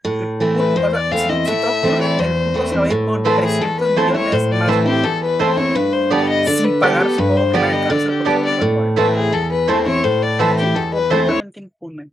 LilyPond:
<<
  \new Staff \with { instrumentName = "Fiddle" } { \time 4/4 \key a \minor \tempo 4 = 168 r4. b'8 c''8 d''8 f''8 dis''8 | e''4. d''8 c''4. r8 | r4 b'8 gis'8 a'8 b'8 c''8 cis''8 | c''8 d''8 b'8 g'8 a'8 b'8 c''8 cis''8 |
b'8 c''8 d''8 dis''8 d''8 b'8 g'8 a'8 | b'8 c''8 d''8 dis''8 d''8 g'8 b'8 d''8 | r4 b'8 gis'8 a'8 b'8 c''8 cis''8 | c''8 d''8 b'8 g'8 a'8 b'8 c''8 cis''8 | }
  \new Staff \with { instrumentName = "Mandolin" } { \time 4/4 \key a \minor r1 | r1 | r4 <a e' c'' a''>16 r4. r16 <a e' c'' a''>16 r8. | r4 <a e' c'' a''>16 r4. r16 <a e' c'' a''>16 r8. |
r4 <b g' d'' a''>16 r4. r16 <b g' d'' a''>16 r8. | r4 <b g' d'' a''>16 r4. r16 <b g' d'' a''>16 r8. | r4 <a e' c'' a''>16 r4. r16 <a e' c'' a''>16 r8. | r4 <a e' c'' a''>16 r4. r16 <a e' c'' a''>16 r8. | }
  \new Staff \with { instrumentName = "Steel-string acoustic guitar" } { \time 4/4 \key a \minor << { r4 <e a c' e'>4 r4 <e a c' e'>8 <c' e'>8 | r4 <e a c' e'>4 r4 <e a c' e'>8 <c' e'>8 | r4 <e a c' e'>4 r4 <e a c' e'>8 <c' e'>8 | r4 <e a c' e'>8 <c' e'>8 r4 <e a c' e'>8 <c' e'>8 |
r4 <d g b g'>4 r4 <d g b g'>8 <b g'>8 | r4 <d g b g'>4 r4 <d g b g'>4 | r4 <e a c' e'>4 r4 <e a c' e'>8 <c' e'>8 | r4 <e a c' e'>4 r4 <e a c' e'>8 <c' e'>8 | } \\ { a,2 e,2 | a,2 e,2 | a,2 e,2 | a,2 e,2 |
g,2 d2 | g,2 d2 | a,2 e,2 | a,2 e,2 | } >> }
>>